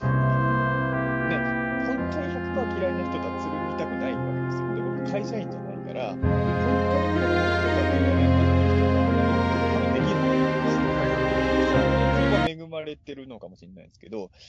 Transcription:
Already playing: clarinet A#3
0.00 grand piano C2, bassoon E3, oboe C5, flute E5
0.24 grand piano E4
0.49 grand piano A#3
0.70 grand piano C4
0.92 grand piano E4, oboe G4, flute G5
1.20 grand piano F4
1.46 grand piano E4
1.71 grand piano C4
1.96 grand piano F2, bassoon F3, clarinet G#3, oboe F4, flute G#5
2.26 grand piano F4
2.53 grand piano G#3
2.80 grand piano C4
3.06 clarinet G#3, grand piano F4
3.33 grand piano G4
3.61 grand piano F4
3.88 grand piano C4
4.14 grand piano C3, clarinet F4
4.43 grand piano F4
4.68 grand piano G#3
4.94 grand piano C4, clarinet C#4
5.17 clarinet C4
5.24 grand piano F4
5.49 grand piano G4
5.77 grand piano F4
6.04 grand piano C4
6.22 timpani F2, double bass section F2, grand piano F2, french horn section G#3, bassoon G#3, cello section G#3, clarinet G#4, violin section G#4 C5, oboe C5, flute F5
6.47 grand piano F4
6.68 grand piano G#3, french horn section C4, cello section C4, clarinet C5, violin section C5
6.92 grand piano C4, french horn section D#4, cello section D#4, violin section D#5, clarinet D#5
7.15 bassoon G#3, french horn section F4, grand piano F4, cello section F4, violin section A#4 F5, oboe C5, flute F5, clarinet F5
7.42 grand piano G4
7.63 french horn section D#4, cello section D#4, grand piano F4, violin section D#5, clarinet D#5
7.87 grand piano C4, french horn section C#4, cello section C#4, clarinet C#5, violin section C#5
8.11 bassoon G#3, french horn section C4, cello section C4, viola section G#4, violin section G#4 C5, oboe C5, clarinet C5, flute F5
8.16 grand piano C3
8.40 grand piano F4
8.61 grand piano G#3, violin section G#4
8.88 grand piano C4
9.04 french horn section A#3, cello section A#3, viola section A#4, violin section A#4 C5, clarinet A#4
9.10 grand piano F4
9.32 grand piano G4
9.52 grand piano F4, viola section G#4
9.79 grand piano C4
9.94 double bass section D#2, bassoon G3, french horn section C4, cello section C4, viola section G4, violin section G4 C5, oboe C5, clarinet C5, flute D#5
10.00 grand piano D#2
10.23 grand piano G4
10.42 grand piano C4
10.60 french horn section A#3, violin section A#4
10.65 cello section A#3, grand piano D#4, clarinet A#4
10.83 double bass section C2, bassoon G3, french horn section C4, cello section C4, violin section G4 C5, oboe C5, clarinet C5, flute D#5
10.88 grand piano G4
11.11 grand piano G#4
11.30 grand piano G4, violin section G#4
11.53 grand piano D#4
11.71 double bass section C#2, grand piano C#2, bassoon F3, viola section F4, violin section A#4, oboe A#4, flute F5
11.94 grand piano A#4
12.13 grand piano A#3, french horn section C#4, cello section C#4, violin section C#5, clarinet C#5
12.30 french horn section D#4, cello section D#4, violin section D#5, clarinet D#5
12.38 grand piano F4

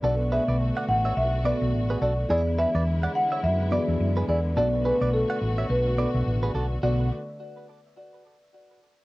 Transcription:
Already playing: string section D3 B3
0.02 fingered electric bass B1, fm electric piano B2 B3 A4 D5, string section A3 F#4, clean electric guitar F#4 A4, marimba D5
0.32 clean electric guitar G#4 B4, marimba E5
0.48 fingered electric bass B1, clean electric guitar B4 D5
0.77 clean electric guitar D5 F#5
0.88 fingered electric bass A1, marimba F#5
1.05 clean electric guitar C#5 E5
1.17 fingered electric bass B1, marimba E5
1.44 fm electric piano B2 B3 A4 D5, clean electric guitar B4 D5, marimba D5
1.62 fingered electric bass B1
1.73 fingered electric bass A1
1.90 clean electric guitar G#4 B4
2.02 fingered electric bass B1, clean electric guitar F#4 A4, marimba D5
2.29 fingered electric bass E2, string section D3 G#3 B3 E4, fm electric piano E3 B3 G#4 C#5, clean electric guitar E4 G#4, marimba D5
2.38 fm electric piano D5
2.59 clean electric guitar G#4 B4, marimba E5
2.75 fingered electric bass E2, clean electric guitar B4 D5
3.03 clean electric guitar D5 F#5
3.15 marimba F#5
3.32 clean electric guitar C#5 E5
3.43 fingered electric bass F#2, marimba E5
3.70 fm electric piano E3 B3 F#4 D5, clean electric guitar B4 D5, marimba D5
3.78 fm electric piano G#4
3.88 fingered electric bass E2
4.00 fingered electric bass F#2
4.17 clean electric guitar G#4 B4
4.28 fingered electric bass E2, clean electric guitar E4 G#4, marimba D5
4.55 fingered electric bass B1, fm electric piano B2 B3 A4 D5, string section A3 F#4, clean electric guitar F#4 A4, marimba D5
4.85 clean electric guitar G#4 B4, marimba B4
5.01 fingered electric bass B1, clean electric guitar B4 D5
5.13 marimba A4
5.30 clean electric guitar D5 F#5
5.41 fingered electric bass A1
5.58 clean electric guitar C#5 E5
5.70 fingered electric bass B1, marimba B4
5.97 fm electric piano B2 B3 A4 D5, clean electric guitar B4 D5
6.14 fingered electric bass B1
6.26 fingered electric bass A1
6.43 clean electric guitar G#4 B4
6.54 fingered electric bass B1, clean electric guitar F#4 A4
6.83 fingered electric bass B1, fm electric piano B2 B3 A4 D5, string section D3 A3 B3 F#4, clean electric guitar F#4, marimba D5

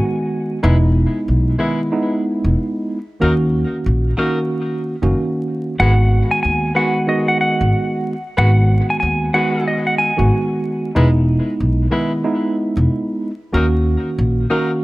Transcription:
Already playing: tine electric piano D#3 G#3 B3 F#4, clean electric guitar G#5
0.63 upright bass E1, tine electric piano G#3 B3 D#4 E4, saxophone section G#3 E4 B4
1.28 upright bass B1
1.58 tine electric piano D#3 G#3 B3 E4, saxophone section G#3 E4 B4
1.92 tine electric piano G#3 B3 D#4 E4
2.44 upright bass E1
3.20 upright bass D#2, tine electric piano D#3 A#3 C#4 F#4, saxophone section F#3 D#4 A#4
3.86 upright bass A#1
4.17 tine electric piano D#3 A#3 C#4 F#4, saxophone section F#3 D#4 A#4
5.02 upright bass F#1, tine electric piano D#3 A#3 C#4 F#4
5.79 upright bass G#1, tine electric piano D#3 G#3 B3 F#4, saxophone section G#3 F#4 B4, clean electric guitar F#5
6.31 clean electric guitar G#5
6.43 upright bass D#2, clean electric guitar G#5
6.75 tine electric piano D#3 G#3 B3 F#4, saxophone section G#3 F#4 B4, clean electric guitar F#5
7.07 tine electric piano D#3 G#3 B3 F#4, clean electric guitar D#5
7.28 clean electric guitar F#5
7.41 clean electric guitar F#5
7.61 upright bass G#1
8.37 upright bass G#1, tine electric piano D#3 G#3 B3 F#4, saxophone section G#3 F#4 B4, clean electric guitar F#5
8.90 clean electric guitar G#5
9.00 upright bass D#2, clean electric guitar G#5
9.33 tine electric piano D#3 G#3 B3 F#4, saxophone section G#3 F#4 B4, clean electric guitar F#5
9.68 clean electric guitar D#5
9.87 clean electric guitar F#5
9.98 clean electric guitar G#5
10.17 upright bass G#1, tine electric piano D#3 G#3 B3 F#4
10.95 upright bass E1, tine electric piano G#3 B3 D#4 E4, saxophone section G#3 E4 B4
11.60 upright bass B1
11.91 tine electric piano D#3 G#3 B3 E4, saxophone section G#3 E4 B4
12.24 tine electric piano G#3 B3 D#4 E4
12.77 upright bass E1
13.52 upright bass D#2, tine electric piano D#3 A#3 C#4 F#4, saxophone section F#3 D#4 A#4
14.18 upright bass A#1
14.50 tine electric piano D#3 A#3 C#4 F#4, saxophone section F#3 D#4 A#4

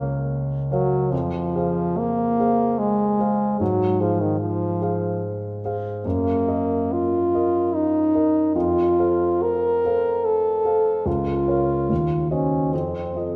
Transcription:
Already playing: grand piano C#2 A#4 C#5 F5, french horn A#3
0.71 french horn F#3, grand piano A#4 C#5 F5
1.11 grand piano F2, french horn F3
1.55 grand piano G#4 C5 F5
1.98 french horn A#3
2.40 grand piano G#4 C5 F5
2.79 french horn G#3
3.20 grand piano G#4 C5 F5
3.60 grand piano G#2, french horn F#3
4.00 french horn F3, grand piano G#4 C5 F5
4.21 french horn D#3
4.40 french horn F3
4.81 grand piano G#4 C5 F5
5.65 grand piano G#4 C5 F5
6.05 grand piano F#2, french horn A#3
6.48 grand piano A#4 D#5
6.93 french horn F4
7.34 grand piano A#4 D#5
7.75 french horn D#4
8.15 grand piano A#4 D#5
8.55 grand piano F2, french horn F4
8.99 grand piano A4 C5 F5
9.43 french horn A#4
9.84 grand piano A4 C5 F5
10.25 french horn A4
10.65 grand piano A4 C5 F5
11.06 grand piano C#2, french horn F4
11.48 grand piano A#4 C#5 F5
11.89 grand piano D#2
12.31 french horn C#4, grand piano F#4 C5 D#5
12.72 grand piano F2, french horn C4
13.15 grand piano F4 A4 D#5

